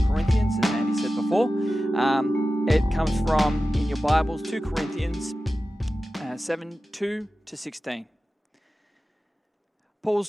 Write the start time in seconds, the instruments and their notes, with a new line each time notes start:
Already playing: upright bass E1, vibraphone G3
0.16 snare
0.28 upright bass G1, vibraphone A3, kick, closed hi-hat
0.63 vibraphone D4, snare, clap, closed hi-hat
0.98 open hi-hat
1.32 vibraphone G4
1.68 vibraphone F#4
2.01 vibraphone D4
2.35 vibraphone A3
2.70 upright bass E1, vibraphone G3, kick, closed hi-hat
3.06 vibraphone A3, closed hi-hat
3.27 closed hi-hat
3.39 vibraphone D4, snare, clap, closed hi-hat
3.74 upright bass A1, kick, open hi-hat
3.95 closed hi-hat
4.08 vibraphone G4, kick, closed hi-hat
4.43 vibraphone F#4, closed hi-hat
4.65 upright bass E1
4.76 vibraphone D4, snare, clap, closed hi-hat
4.99 kick
5.11 vibraphone A3, closed hi-hat
5.46 upright bass E1, vibraphone G3, kick, closed hi-hat
5.80 upright bass G1, vibraphone A3, kick, closed hi-hat
6.03 closed hi-hat
6.15 vibraphone D4, snare, clap, closed hi-hat
6.49 closed hi-hat
6.71 closed hi-hat
6.84 vibraphone G4, closed hi-hat
7.06 muted upright bass stroke
7.19 upright bass G1, vibraphone F#4, closed hi-hat
7.52 vibraphone D4, snare, clap, closed hi-hat
7.87 upright bass D#1, vibraphone A3, closed hi-hat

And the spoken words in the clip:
Corinthians, as Andy said before. Um, it comes from, in your Bibles, 2 Corinthians uh, 7 2 to 16. Paul's